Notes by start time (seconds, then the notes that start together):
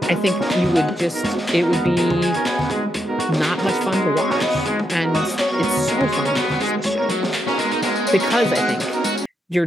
0.02 G#3 B3 D#4 F#4 G#4 A#4 D#5, kick, closed hi-hat, riser
0.26 C#5, closed hi-hat
0.39 B3 C#4 D#4 F#4 A#4 C#5, snare
0.50 B3 D#5, snare, clap, closed hi-hat
0.64 snare, low conga
0.75 G#3 B3 D#4 F#4 G#4 F#5, closed hi-hat
0.89 kick
0.99 kick, closed hi-hat
1.13 B3 D#4 F#4 A#4
1.24 F#4, snare, closed hi-hat, high conga
1.37 snare
1.47 snare, clap, closed hi-hat
1.62 B3 D#4 F#4 A#4
1.73 B3, closed hi-hat, high conga
1.86 low conga
1.97 G#3 B3 D#4 F#4 A#4, closed hi-hat
2.10 kick, low conga
2.22 G#5, closed hi-hat
2.34 B3 C#4 D#4 F#4 A#4, closed hi-hat
2.45 B3, snare, clap, closed hi-hat
2.59 snare, low conga
2.70 G#3 B3 D#4 F#4 G#4, kick, closed hi-hat
2.94 kick, closed hi-hat, high conga
3.08 B3 D#4 F#4 A#4
3.19 F#4, closed hi-hat
3.32 snare
3.43 clap, closed hi-hat
3.57 B3 D#4 F#4 A#4, snare
3.68 B3, closed hi-hat
3.81 closed hi-hat
3.92 G#3 B3 D#4 F#4 A#4 F#5, kick, closed hi-hat
4.17 C#5, closed hi-hat
4.30 B3 C#4 D#4 F#4 A#4 C#5, snare
4.41 B3 D#5, snare, clap, closed hi-hat
4.54 snare, low conga
4.65 G#3 B3 D#4 F#4 G#4, closed hi-hat
4.80 kick
4.90 kick, closed hi-hat
5.03 B3 D#4 F#4 A#4
5.14 F#4 D#5, snare, closed hi-hat, high conga
5.27 snare
5.39 C#5, snare, clap, closed hi-hat
5.52 B3 D#4 F#4 A#4
5.63 B3, closed hi-hat, high conga
5.77 low conga
5.87 G#3 B3 D#4 F#4 A#4, closed hi-hat
6.01 kick, low conga
6.12 C#5, closed hi-hat
6.25 B3 C#4 D#4 F#4 A#4 C#5, closed hi-hat
6.36 B3, snare, clap, closed hi-hat
6.50 snare, low conga
6.60 G#3 B3 D#4 F#4 G#4, kick, closed hi-hat
6.84 C#5, kick, closed hi-hat, high conga
6.98 B3 D#4 F#4 A#4 C#5
7.09 F#3, closed hi-hat
7.23 snare
7.34 clap, closed hi-hat
7.47 B3 C#4 D#4 F#4 A#4, snare
7.58 G#3, closed hi-hat
7.71 D#4, closed hi-hat
7.82 G#3 B3 D#4 F#4 A#4 D#5, snare, closed hi-hat, tambourine
7.96 tambourine
8.07 C#5, closed hi-hat, tambourine
8.20 B3 C#4 D#4 F#4 A#4 C#5, tambourine
8.31 B3 D#5, snare, clap, closed hi-hat, tambourine
8.44 tambourine, low conga
8.55 G#3 B3 D#4 F#4 G#4 F#5, closed hi-hat, tambourine
8.69 tambourine
8.80 snare, closed hi-hat, tambourine
8.93 B3 D#4 F#4 A#4, tambourine
9.04 F#4, closed hi-hat, tambourine, high conga
9.18 tambourine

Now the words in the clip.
i think you would just it would be not much fun to watch and it's so fun to watch this show because i think you're